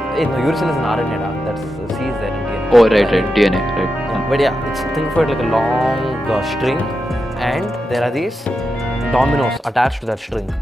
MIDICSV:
0, 0, Header, 1, 6, 480
1, 0, Start_track
1, 0, Tempo, 547945
1, 215, Time_signature, 3, 2, 24, 8
1, 8388, End_track
2, 0, Start_track
2, 0, Title_t, "Recorder"
2, 0, Program_c, 0, 74
2, 0, Note_on_c, 0, 72, 52
2, 212, Note_on_c, 0, 70, 57
2, 225, Note_off_c, 0, 72, 0
2, 1181, Note_on_c, 0, 72, 46
2, 1194, Note_off_c, 0, 70, 0
2, 1421, Note_off_c, 0, 72, 0
2, 1655, Note_on_c, 0, 73, 59
2, 3058, Note_off_c, 0, 73, 0
2, 3101, Note_on_c, 0, 75, 62
2, 4032, Note_off_c, 0, 75, 0
2, 4052, Note_on_c, 0, 75, 53
2, 4514, Note_off_c, 0, 75, 0
2, 4521, Note_on_c, 0, 75, 70
2, 5457, Note_off_c, 0, 75, 0
2, 5476, Note_on_c, 0, 75, 57
2, 5965, Note_on_c, 0, 73, 49
2, 5979, Note_off_c, 0, 75, 0
2, 6445, Note_off_c, 0, 73, 0
2, 6450, Note_on_c, 0, 73, 53
2, 7161, Note_off_c, 0, 73, 0
2, 7419, Note_on_c, 0, 73, 88
2, 7664, Note_on_c, 0, 77, 89
2, 7677, Note_off_c, 0, 73, 0
2, 7894, Note_off_c, 0, 77, 0
2, 7899, Note_on_c, 0, 75, 98
2, 8249, Note_off_c, 0, 75, 0
2, 8257, Note_on_c, 0, 77, 102
2, 8368, Note_off_c, 0, 77, 0
2, 8388, End_track
3, 0, Start_track
3, 0, Title_t, "Cor anglais"
3, 0, Program_c, 1, 69
3, 0, Note_on_c, 1, 60, 67
3, 206, Note_off_c, 1, 60, 0
3, 212, Note_on_c, 1, 58, 80
3, 1393, Note_off_c, 1, 58, 0
3, 1652, Note_on_c, 1, 61, 77
3, 2102, Note_off_c, 1, 61, 0
3, 2140, Note_on_c, 1, 63, 67
3, 2491, Note_off_c, 1, 63, 0
3, 2499, Note_on_c, 1, 65, 78
3, 2612, Note_off_c, 1, 65, 0
3, 2618, Note_on_c, 1, 67, 87
3, 3086, Note_off_c, 1, 67, 0
3, 3094, Note_on_c, 1, 65, 87
3, 3445, Note_off_c, 1, 65, 0
3, 3452, Note_on_c, 1, 63, 74
3, 3565, Note_off_c, 1, 63, 0
3, 3570, Note_on_c, 1, 65, 80
3, 4038, Note_off_c, 1, 65, 0
3, 4052, Note_on_c, 1, 60, 88
3, 4512, Note_off_c, 1, 60, 0
3, 4517, Note_on_c, 1, 58, 76
3, 4745, Note_off_c, 1, 58, 0
3, 4750, Note_on_c, 1, 61, 81
3, 4988, Note_off_c, 1, 61, 0
3, 4994, Note_on_c, 1, 60, 76
3, 5348, Note_off_c, 1, 60, 0
3, 5360, Note_on_c, 1, 61, 74
3, 5472, Note_off_c, 1, 61, 0
3, 5478, Note_on_c, 1, 63, 83
3, 5843, Note_on_c, 1, 60, 71
3, 5857, Note_off_c, 1, 63, 0
3, 5958, Note_off_c, 1, 60, 0
3, 5963, Note_on_c, 1, 60, 68
3, 6449, Note_on_c, 1, 58, 54
3, 6462, Note_off_c, 1, 60, 0
3, 6932, Note_off_c, 1, 58, 0
3, 7413, Note_on_c, 1, 70, 81
3, 8388, Note_off_c, 1, 70, 0
3, 8388, End_track
4, 0, Start_track
4, 0, Title_t, "Bassoon"
4, 0, Program_c, 2, 70
4, 0, Note_on_c, 2, 55, 65
4, 202, Note_off_c, 2, 55, 0
4, 208, Note_on_c, 2, 55, 67
4, 1391, Note_off_c, 2, 55, 0
4, 1659, Note_on_c, 2, 53, 60
4, 3085, Note_on_c, 2, 55, 60
4, 3099, Note_off_c, 2, 53, 0
4, 4034, Note_off_c, 2, 55, 0
4, 4040, Note_on_c, 2, 55, 65
4, 4506, Note_off_c, 2, 55, 0
4, 4511, Note_on_c, 2, 55, 67
4, 5453, Note_off_c, 2, 55, 0
4, 5457, Note_on_c, 2, 55, 59
4, 5948, Note_on_c, 2, 53, 50
4, 5961, Note_off_c, 2, 55, 0
4, 6430, Note_off_c, 2, 53, 0
4, 6435, Note_on_c, 2, 53, 45
4, 7153, Note_off_c, 2, 53, 0
4, 7408, Note_on_c, 2, 58, 77
4, 8388, Note_off_c, 2, 58, 0
4, 8388, End_track
5, 0, Start_track
5, 0, Title_t, "Cello"
5, 0, Program_c, 3, 42
5, 0, Note_on_c, 3, 49, 54
5, 205, Note_off_c, 3, 49, 0
5, 210, Note_on_c, 3, 51, 65
5, 1456, Note_off_c, 3, 51, 0
5, 1656, Note_on_c, 3, 49, 59
5, 3058, Note_off_c, 3, 49, 0
5, 3099, Note_on_c, 3, 48, 64
5, 4047, Note_on_c, 3, 49, 60
5, 4061, Note_off_c, 3, 48, 0
5, 4509, Note_off_c, 3, 49, 0
5, 4514, Note_on_c, 3, 51, 61
5, 5454, Note_off_c, 3, 51, 0
5, 5477, Note_on_c, 3, 48, 47
5, 5960, Note_on_c, 3, 46, 54
5, 5973, Note_off_c, 3, 48, 0
5, 7238, Note_off_c, 3, 46, 0
5, 7424, Note_on_c, 3, 46, 76
5, 8388, Note_off_c, 3, 46, 0
5, 8388, End_track
6, 0, Start_track
6, 0, Title_t, "Frame drum"
6, 216, Note_on_c, 9, 64, 67
6, 303, Note_off_c, 9, 64, 0
6, 938, Note_on_c, 9, 64, 46
6, 1025, Note_off_c, 9, 64, 0
6, 1182, Note_on_c, 9, 64, 42
6, 1269, Note_off_c, 9, 64, 0
6, 1423, Note_on_c, 9, 64, 52
6, 1511, Note_off_c, 9, 64, 0
6, 1661, Note_on_c, 9, 64, 81
6, 1749, Note_off_c, 9, 64, 0
6, 2381, Note_on_c, 9, 64, 50
6, 2469, Note_off_c, 9, 64, 0
6, 2623, Note_on_c, 9, 64, 44
6, 2711, Note_off_c, 9, 64, 0
6, 2864, Note_on_c, 9, 64, 49
6, 2952, Note_off_c, 9, 64, 0
6, 3098, Note_on_c, 9, 64, 67
6, 3185, Note_off_c, 9, 64, 0
6, 3810, Note_on_c, 9, 64, 46
6, 3897, Note_off_c, 9, 64, 0
6, 4044, Note_on_c, 9, 64, 47
6, 4131, Note_off_c, 9, 64, 0
6, 4284, Note_on_c, 9, 64, 46
6, 4372, Note_off_c, 9, 64, 0
6, 4518, Note_on_c, 9, 64, 76
6, 4606, Note_off_c, 9, 64, 0
6, 5235, Note_on_c, 9, 64, 48
6, 5323, Note_off_c, 9, 64, 0
6, 5470, Note_on_c, 9, 64, 47
6, 5558, Note_off_c, 9, 64, 0
6, 5709, Note_on_c, 9, 64, 49
6, 5797, Note_off_c, 9, 64, 0
6, 5951, Note_on_c, 9, 64, 81
6, 6039, Note_off_c, 9, 64, 0
6, 6681, Note_on_c, 9, 64, 50
6, 6768, Note_off_c, 9, 64, 0
6, 6923, Note_on_c, 9, 64, 47
6, 7011, Note_off_c, 9, 64, 0
6, 7171, Note_on_c, 9, 64, 48
6, 7259, Note_off_c, 9, 64, 0
6, 7412, Note_on_c, 9, 64, 86
6, 7500, Note_off_c, 9, 64, 0
6, 8132, Note_on_c, 9, 64, 55
6, 8220, Note_off_c, 9, 64, 0
6, 8388, End_track
0, 0, End_of_file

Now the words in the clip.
Eh, no, uracil is an RNA. Da. That's uh, C is there in DNA. Oh, right, right. DNA, right. Yeah, but yeah, it's think of it like a long uh, string, and there are these dominoes attached to that string.